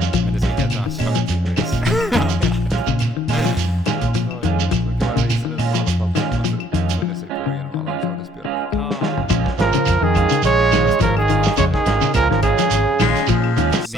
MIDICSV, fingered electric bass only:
0, 0, Header, 1, 2, 480
1, 0, Start_track
1, 0, Key_signature, -5, "minor"
1, 0, Tempo, 571973
1, 112, Time_signature, 4, 2, 24, 8
1, 11629, End_track
2, 0, Start_track
2, 0, Title_t, "Fingered electric bass"
2, 0, Program_c, 0, 33
2, 113, Note_on_c, 0, 34, 95
2, 413, Note_off_c, 0, 34, 0
2, 486, Note_on_c, 0, 46, 82
2, 680, Note_off_c, 0, 46, 0
2, 841, Note_on_c, 0, 46, 82
2, 1033, Note_off_c, 0, 46, 0
2, 1083, Note_on_c, 0, 41, 86
2, 1275, Note_off_c, 0, 41, 0
2, 1444, Note_on_c, 0, 46, 72
2, 1640, Note_off_c, 0, 46, 0
2, 1798, Note_on_c, 0, 41, 85
2, 1993, Note_off_c, 0, 41, 0
2, 2032, Note_on_c, 0, 34, 85
2, 2335, Note_off_c, 0, 34, 0
2, 2408, Note_on_c, 0, 46, 75
2, 2604, Note_off_c, 0, 46, 0
2, 2751, Note_on_c, 0, 46, 82
2, 2950, Note_off_c, 0, 46, 0
2, 2987, Note_on_c, 0, 41, 92
2, 3188, Note_off_c, 0, 41, 0
2, 3373, Note_on_c, 0, 46, 80
2, 3568, Note_off_c, 0, 46, 0
2, 3723, Note_on_c, 0, 41, 91
2, 3918, Note_off_c, 0, 41, 0
2, 3961, Note_on_c, 0, 34, 91
2, 4263, Note_off_c, 0, 34, 0
2, 4339, Note_on_c, 0, 46, 83
2, 4532, Note_off_c, 0, 46, 0
2, 4688, Note_on_c, 0, 46, 77
2, 4881, Note_off_c, 0, 46, 0
2, 4925, Note_on_c, 0, 41, 93
2, 5120, Note_off_c, 0, 41, 0
2, 5300, Note_on_c, 0, 46, 78
2, 5493, Note_off_c, 0, 46, 0
2, 5651, Note_on_c, 0, 41, 80
2, 5844, Note_off_c, 0, 41, 0
2, 7804, Note_on_c, 0, 34, 94
2, 7910, Note_off_c, 0, 34, 0
2, 8041, Note_on_c, 0, 32, 80
2, 8149, Note_off_c, 0, 32, 0
2, 8286, Note_on_c, 0, 41, 87
2, 8391, Note_off_c, 0, 41, 0
2, 8403, Note_on_c, 0, 41, 93
2, 8602, Note_off_c, 0, 41, 0
2, 8748, Note_on_c, 0, 34, 106
2, 9140, Note_off_c, 0, 34, 0
2, 9242, Note_on_c, 0, 32, 105
2, 9628, Note_off_c, 0, 32, 0
2, 9716, Note_on_c, 0, 41, 96
2, 9823, Note_off_c, 0, 41, 0
2, 9953, Note_on_c, 0, 32, 97
2, 10061, Note_off_c, 0, 32, 0
2, 10190, Note_on_c, 0, 37, 93
2, 10299, Note_off_c, 0, 37, 0
2, 10319, Note_on_c, 0, 32, 86
2, 10517, Note_off_c, 0, 32, 0
2, 10663, Note_on_c, 0, 32, 100
2, 10774, Note_off_c, 0, 32, 0
2, 10906, Note_on_c, 0, 34, 93
2, 11016, Note_off_c, 0, 34, 0
2, 11150, Note_on_c, 0, 46, 110
2, 11388, Note_on_c, 0, 39, 93
2, 11401, Note_off_c, 0, 46, 0
2, 11496, Note_off_c, 0, 39, 0
2, 11629, End_track
0, 0, End_of_file